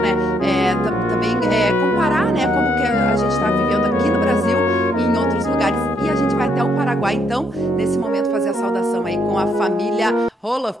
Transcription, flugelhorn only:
0.00 0.39 F#4 medium
0.39 1.44 F4 medium
1.42 1.67 D#4 soft
1.67 1.94 F#4 soft
1.92 2.17 F4 medium
2.17 2.65 D#4 medium
2.93 3.39 C#4 medium
3.42 4.45 B3 medium
4.43 4.70 A#3 soft
4.68 4.96 F4 soft
4.95 5.19 D#4 soft
5.20 5.31 C#4 soft
5.44 5.70 D#4 soft
5.71 5.82 B3 soft
5.95 7.24 C#4 soft
7.53 8.05 F#4 soft
8.03 8.55 C#5 soft
8.53 9.02 A#4 soft
9.03 9.52 G#4 soft
9.52 10.02 G#4 soft
10.05 10.29 A#4 soft

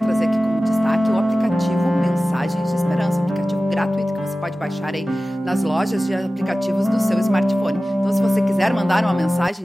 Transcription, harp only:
0.00 1.56 F2 medium
0.00 1.05 C3 medium
0.62 1.12 F3 medium
1.06 1.56 C3 soft
1.52 2.39 G2 medium
1.96 2.84 D3 medium
2.40 3.28 G2 medium
2.85 4.17 D3 medium
3.29 4.62 G2 medium
4.18 5.12 D3 medium
4.63 5.12 G2 soft
5.07 5.95 C3 medium
5.51 6.39 G3 medium
5.96 6.84 C3 medium
6.41 7.73 G3 medium
6.85 8.18 C3 medium
7.74 8.69 G3 medium
8.19 8.69 C3 soft
8.64 9.48 F2 medium
9.10 9.48 C3 medium

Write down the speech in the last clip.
trazer aqui como destaque o aplicativo Mensagens de Esperança, aplicativo gratuito que você pode baixar aí nas lojas de aplicativos do seu smartphone. Então, se você quiser mandar uma mensagem